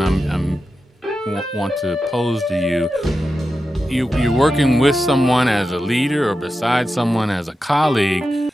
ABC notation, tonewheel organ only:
X:1
M:12/8
L:1/8
Q:3/8=54
K:Dm
V:1 name="Tonewheel organ"
[F,A,DA]2 z6 z [G,_D_EB]3 | [F,A,DA]12 |]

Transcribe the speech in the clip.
I'm, I'm want to pose to you. you. You're working with someone as a leader or beside someone as a colleague